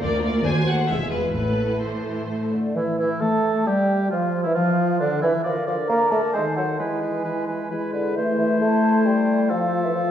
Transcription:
0.00 double bass section D2, cello section D2, viola section A#3 F4, violin section A#4 D5
0.23 violin section D5
0.43 double bass section D#2, cello section D#2, viola section A3 F#4, violin section C5 G#5
0.67 violin section F#5
0.89 double bass section E1, cello section E2, viola section G#3 F4, violin section G#4 E5
1.11 violin section B4
1.35 double bass section A1, cello section A2, viola section A3 E4, violin section A4 B4
1.82 viola section E3, violin section C5
2.05 viola section E3
2.30 viola section A3
2.52 bassoon D3, flute D5
2.75 bassoon E3, french horn section E3, clarinet E3, oboe E4, flute E5
2.98 french horn section E3, clarinet E3, bassoon E3, oboe E4, flute E5
3.21 bassoon A3, clarinet A3, french horn section A3, oboe A4, flute A5
3.66 bassoon G3, french horn section G3, clarinet G3, oboe G4, flute G5
4.10 french horn section F3, clarinet F3, bassoon F3, oboe F4, flute F5
4.44 french horn section E3, clarinet E3, bassoon E3, oboe E4, flute E5
4.55 french horn section F3, clarinet F3, bassoon F3, oboe F4, flute F5
5.00 clarinet D3, french horn section D3, bassoon D3, oboe D4, flute D5
5.22 french horn section E3, bassoon E3, clarinet E3, oboe E4, flute E5
5.44 french horn section D3, bassoon F3, clarinet A#4, oboe D5, flute F5
5.67 bassoon F3, clarinet A#4, oboe D5, flute F5
5.89 bassoon A#3, clarinet A#4, oboe D5, flute A#5
6.11 bassoon A3, clarinet A#4, oboe D5, flute A5
6.33 french horn section D#3, bassoon G#3, clarinet A4, oboe C5, flute G#5
6.56 bassoon F#3, clarinet A4, oboe C5, flute F#5
6.79 french horn section E3, bassoon G#3, clarinet E4, oboe B4, flute G#5
7.01 clarinet E4, oboe B4
7.24 french horn section E3, clarinet E4, oboe B4
7.47 french horn section E3, clarinet E4, oboe B4
7.70 french horn section G#3, clarinet E4, oboe B4
7.93 bassoon D3, clarinet E4, oboe B4, flute D5
8.16 bassoon E3, french horn section A3, clarinet E4, oboe C5, flute E5
8.38 bassoon E3, flute E5
8.61 bassoon A3, flute A5
9.05 bassoon G3, flute G5
9.49 bassoon F3, french horn section F3, clarinet F4, oboe A4, flute F5
9.83 bassoon E3, flute E5
9.95 bassoon F3, flute F5

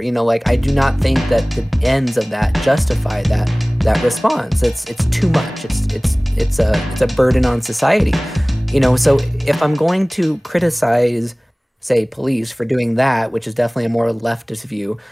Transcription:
0.46 upright bass F#1, kick, closed hi-hat
0.68 closed hi-hat
0.82 closed hi-hat
1.02 upright bass G#1, kick, closed hi-hat
1.16 cross-stick, snare, closed hi-hat
1.38 closed hi-hat
1.51 closed hi-hat
1.73 upright bass F#1, kick, closed hi-hat
1.85 closed hi-hat
2.07 closed hi-hat
2.21 closed hi-hat
2.42 upright bass F#1, kick, closed hi-hat
2.55 cross-stick, snare, closed hi-hat
2.77 kick, closed hi-hat
2.91 upright bass A1, closed hi-hat
3.10 closed hi-hat
3.25 upright bass A#1, kick, closed hi-hat
3.47 snare, closed hi-hat
3.61 closed hi-hat
3.81 kick, closed hi-hat
3.95 cross-stick, snare, closed hi-hat
4.17 closed hi-hat
4.30 closed hi-hat
4.52 kick, closed hi-hat
4.64 closed hi-hat
4.86 closed hi-hat
5.00 upright bass A#1, kick, closed hi-hat
5.22 closed hi-hat
5.34 cross-stick, snare, closed hi-hat
5.56 closed hi-hat
5.70 upright bass G#1, closed hi-hat
5.89 closed hi-hat
6.04 upright bass F#1, kick, closed hi-hat
6.26 closed hi-hat
6.40 closed hi-hat
6.60 upright bass G#1, kick, closed hi-hat
6.74 cross-stick, snare, closed hi-hat
6.96 closed hi-hat
7.09 closed hi-hat
7.31 upright bass F#1, kick, closed hi-hat
7.43 closed hi-hat
7.65 closed hi-hat
7.79 closed hi-hat
8.00 upright bass F#1, kick, closed hi-hat
8.13 cross-stick, snare, closed hi-hat
8.35 kick, closed hi-hat
8.49 upright bass A1, closed hi-hat
8.68 closed hi-hat
8.83 upright bass A#1, closed hi-hat
9.05 snare, closed hi-hat
9.19 closed hi-hat
9.40 closed hi-hat
9.53 cross-stick, snare, closed hi-hat
9.75 closed hi-hat
9.88 closed hi-hat
10.10 closed hi-hat
10.22 closed hi-hat
10.45 closed hi-hat
10.58 upright bass A#1, closed hi-hat
10.80 closed hi-hat
10.93 cross-stick, snare, closed hi-hat
11.15 closed hi-hat
11.28 upright bass G#1, closed hi-hat
11.48 closed hi-hat

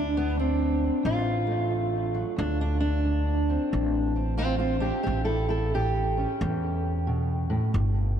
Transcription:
Already playing: steel-string acoustic guitar D2 D4, upright bass D2
0.17 steel-string acoustic guitar B3
0.37 steel-string acoustic guitar D2 C4
1.03 upright bass A1, steel-string acoustic guitar D2 F4
1.47 steel-string acoustic guitar A3
1.71 steel-string acoustic guitar D2
2.14 steel-string acoustic guitar F#3
2.36 steel-string acoustic guitar D2 D4, upright bass D2
2.61 steel-string acoustic guitar D4
2.80 steel-string acoustic guitar D4
3.05 steel-string acoustic guitar D2
3.50 steel-string acoustic guitar C4
3.72 upright bass A1, steel-string acoustic guitar D2
4.16 steel-string acoustic guitar C4
4.38 steel-string acoustic guitar D2 C4 F4
4.58 steel-string acoustic guitar C4 F4
4.80 steel-string acoustic guitar D4 G4
5.03 upright bass A1, steel-string acoustic guitar E4 G4
5.08 steel-string acoustic guitar A2
5.25 steel-string acoustic guitar E4 A4
5.49 steel-string acoustic guitar E4 A4
5.74 steel-string acoustic guitar A2 G4
6.17 steel-string acoustic guitar C#4
6.41 upright bass E2, steel-string acoustic guitar A2
7.07 steel-string acoustic guitar B2
7.50 steel-string acoustic guitar A2
7.74 upright bass G1, steel-string acoustic guitar G2

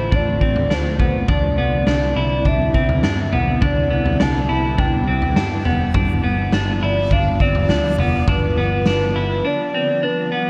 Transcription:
Already playing: ambient pad D3 F3 A3 C4 F4, clean electric guitar E4, soft synth lead C5
0.12 picked electric bass A1, clean electric guitar D4, soft synth lead D5, kick, floor tom
0.41 picked electric bass A1, clean electric guitar C4, kick
0.56 floor tom
0.70 picked electric bass D2, clean electric guitar D4, soft synth lead C5, snare
0.99 picked electric bass B1, clean electric guitar B3, kick, floor tom
1.28 picked electric bass C2, ambient pad G3 B3 E4, clean electric guitar D4, soft synth lead D5, kick, floor tom
1.58 picked electric bass C2, clean electric guitar B3
1.87 picked electric bass C2, clean electric guitar D4, snare
2.16 picked electric bass C2, clean electric guitar E4
2.45 picked electric bass C2, clean electric guitar D4, soft synth lead E5, kick, floor tom
2.74 picked electric bass C2, clean electric guitar C4, kick
2.89 floor tom
3.03 picked electric bass G2, clean electric guitar D4, snare
3.32 picked electric bass B1, clean electric guitar B3, floor tom
3.62 picked electric bass C2, clean electric guitar D4, soft synth lead D5, kick, floor tom
3.90 picked electric bass C2, clean electric guitar B3
4.06 floor tom
4.20 picked electric bass C2, clean electric guitar D4, soft synth lead A5, snare
4.49 picked electric bass C2, clean electric guitar E4
4.78 picked electric bass C2, clean electric guitar D4, soft synth lead G5, kick, floor tom
5.08 picked electric bass C2, clean electric guitar C4
5.22 floor tom
5.36 picked electric bass G2, clean electric guitar D4, snare
5.65 picked electric bass F1, clean electric guitar B3, floor tom
5.94 picked electric bass G1, ambient pad F3 F4, clean electric guitar D4, kick, floor tom
6.24 picked electric bass G1, clean electric guitar B3
6.52 picked electric bass G1, clean electric guitar D4, snare
6.82 picked electric bass G1, clean electric guitar E4, soft synth lead D5
7.11 picked electric bass G1, clean electric guitar D4, soft synth lead F5, kick, floor tom
7.40 picked electric bass G1, clean electric guitar C4, soft synth lead D5, kick
7.55 floor tom
7.69 picked electric bass D2, clean electric guitar D4, snare
7.98 picked electric bass F1, clean electric guitar B3, floor tom
8.28 picked electric bass G1, clean electric guitar D4, soft synth lead B4, kick, floor tom
8.57 picked electric bass G1, clean electric guitar B3
8.86 picked electric bass G1, clean electric guitar D4, snare
9.15 picked electric bass G1, clean electric guitar E4
9.45 clean electric guitar D4, soft synth lead D5
9.74 clean electric guitar C4
10.03 clean electric guitar D4, soft synth lead B4
10.32 clean electric guitar B3

